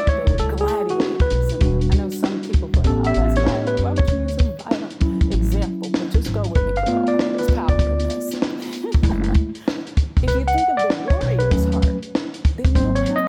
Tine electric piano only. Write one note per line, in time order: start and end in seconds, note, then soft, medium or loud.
0.00 1.58 G#3 medium
0.00 1.58 A3 soft
0.00 1.58 E4 medium
0.09 0.37 C#5 medium
0.40 0.48 A4 medium
0.61 0.91 G#4 medium
0.90 1.19 F#4 medium
1.22 1.79 B4 medium
1.61 2.81 G3 medium
1.61 2.81 D4 soft
1.61 2.81 F#4 medium
2.84 4.04 B3 soft
2.84 4.05 C#4 medium
2.84 4.04 G4 medium
2.84 3.07 A4 medium
3.07 3.35 E5 loud
3.37 3.68 C#5 medium
3.67 3.81 B4 medium
3.98 4.56 C#5 medium
5.00 6.52 F#3 medium
5.00 6.52 C#4 medium
5.00 6.52 E4 medium
6.56 6.77 B4 medium
6.77 7.09 F5 medium
6.87 8.99 A3 medium
6.87 9.00 B3 medium
6.87 9.00 F4 medium
7.08 7.40 D5 medium
7.39 7.53 B4 medium
7.69 8.27 D5 medium
9.03 9.48 G#3 medium
9.03 9.48 A3 medium
9.03 9.49 E4 medium
10.28 10.37 B4 medium
10.48 10.80 F#5 medium
10.77 10.91 D5 medium
11.08 11.37 C#5 medium
11.39 11.97 B4 medium
11.51 11.96 F#3 medium
11.51 11.96 A3 medium
11.51 11.96 C#4 medium
12.75 13.27 F#3 medium
12.75 13.27 A#3 medium
12.75 13.27 C4 medium
12.75 12.96 C5 medium
12.95 13.17 C#5 medium
13.16 13.27 D#5 loud